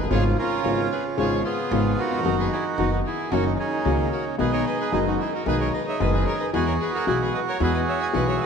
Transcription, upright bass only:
0.04 G1
0.11 G#1
0.65 G#1
1.18 G#1
1.71 G#1
2.25 F#1
2.78 F#1
3.32 F#1
3.85 C#2
4.39 B1
4.93 F#1
5.46 B1
6.00 F#1
6.54 E2
7.07 B1
7.60 E2
8.14 B1

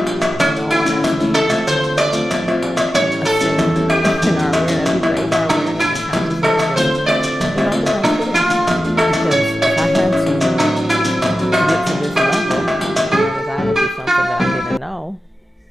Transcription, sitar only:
0.40 C#4
0.71 E4
1.34 A4
1.67 C5
1.98 D5
2.95 C#5
3.26 A4
3.90 G4
5.49 D4
5.79 E4
6.43 A4
6.76 C5
7.06 D5
8.03 D4
8.34 F4
8.97 A4
9.31 C#5
9.62 C#5
10.58 D4
10.89 E4
11.52 F4
12.16 G4
13.11 A4
13.76 G4
14.07 F4
14.40 E4

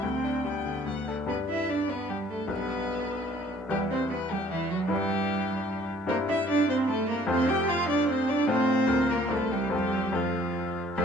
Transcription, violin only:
0.03 G5
0.45 G5
0.88 F#5
1.29 B4
1.49 E5
1.69 D5
1.90 B4
2.10 G4
2.30 A4
2.51 B4
3.71 G4
3.91 C5
4.11 B4
4.32 G4
4.51 E4
4.70 F#4
4.90 G4
6.09 A#4
6.29 E5
6.49 D5
6.69 C5
6.89 A4
7.09 A#4
7.29 C5
7.49 G5
7.69 F5
7.89 D5
8.09 C5
8.29 D5
8.50 C5
9.11 A#4
9.31 A4
9.52 G4
9.73 G4
10.15 F4
10.98 C5

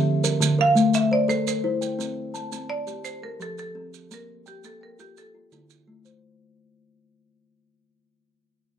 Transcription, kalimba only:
Already playing: D3
0.24 A#4
0.40 D3
0.59 A#4
0.75 A3
1.11 C5
1.28 A4 A#4
1.64 E4 C5
1.81 G5
1.99 C4
2.34 A5
2.52 C4
2.69 A5
2.87 G4
3.22 A4
3.40 F3 G4
3.75 C4 A4
4.11 A#3
4.46 G5
4.64 A#3
4.81 G5
4.99 F4
5.34 F4
5.52 D3 E4
5.88 A3 F4
6.05 C5

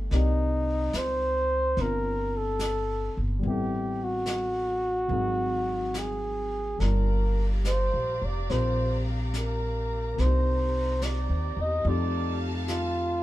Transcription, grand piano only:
Already playing: A3 B3 D4 F4 G4
0.12 A#3 C4 D#4 G4 D5
1.77 C4 D4 F4
3.39 G3 B3
3.44 C4 E4
3.50 A4
5.08 F#3 A#3 C4 D#4
5.12 G#4
6.78 G3 A#3 D4 F4
8.49 C4 F4 G4 A#4
10.14 A#3 C4
10.23 D#4 G4
11.86 A3 C4 D#4 F4 G4

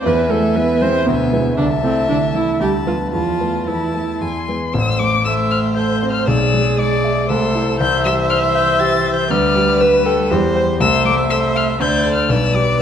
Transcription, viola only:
0.06 B4
0.31 A4
0.56 B4
0.81 C5
1.06 B3
1.57 D4
1.83 C4
2.09 D4
2.34 E4
2.61 G4
2.87 F4
3.13 F4
3.67 E4
5.25 E5
5.76 C5
6.27 G#4
7.30 A4
7.81 E5
9.31 D5
9.81 B4
10.06 A4
10.31 G4
10.56 C5
10.81 E5
11.81 C5
12.30 B4

